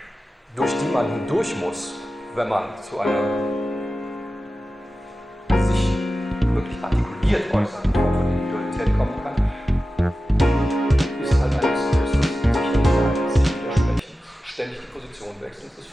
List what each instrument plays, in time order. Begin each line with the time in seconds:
0.60 grand piano G#3 C#4 F4 A#4
3.04 grand piano G#3 C#4 F4 C5
5.50 fretless electric bass G#1, grand piano F#3 C4 F4 A#4
6.31 muted fretless electric bass stroke
6.42 fretless electric bass A#1
6.72 muted fretless electric bass stroke
6.92 fretless electric bass A#1
7.23 fretless electric bass G#1
7.54 fretless electric bass G#2
7.84 fretless electric bass F#1
7.94 fretless electric bass F1, grand piano F3 C4 D#4 G#4
8.76 muted fretless electric bass stroke
8.86 fretless electric bass G#1
9.17 muted fretless electric bass stroke
9.37 fretless electric bass G#1
9.68 fretless electric bass F1
9.99 fretless electric bass F2
10.29 fretless electric bass G#1
10.39 fretless electric bass A#1, grand piano G#3 C#4 F4 A#4, analog polysynth C#4 F4 G#4 A#4, kick, closed hi-hat, crash
10.70 analog polysynth C#4 F4 G#4 A#4, closed hi-hat
10.90 fretless electric bass C#2, kick, closed hi-hat
11.00 snare, clap, closed hi-hat
11.21 analog polysynth C#4 F4 G#4 A#4
11.31 fretless electric bass C#2, kick, closed hi-hat
11.52 snare, closed hi-hat
11.62 grand piano G#3 C#4 F4 A#4, closed hi-hat
11.93 muted fretless electric bass stroke, kick, closed hi-hat
12.13 fretless electric bass C#2, closed hi-hat
12.23 snare, clap, closed hi-hat
12.44 fretless electric bass A#2, kick
12.53 grand piano G#3 C#4 F4 A#4, analog polysynth C#4 F4 G#4 A#4, closed hi-hat
12.74 fretless electric bass G#1, closed hi-hat
12.84 fretless electric bass A#1, grand piano G#3 C#4 F4 C5, analog polysynth C#4 F4 G#4 A#4, kick, closed hi-hat
13.14 analog polysynth C#4 F4 G#4 A#4, closed hi-hat
13.36 fretless electric bass C#2, kick, closed hi-hat
13.45 snare, clap, closed hi-hat
13.66 analog polysynth C#4 F4 G#4 A#4
13.76 fretless electric bass A#1, kick, closed hi-hat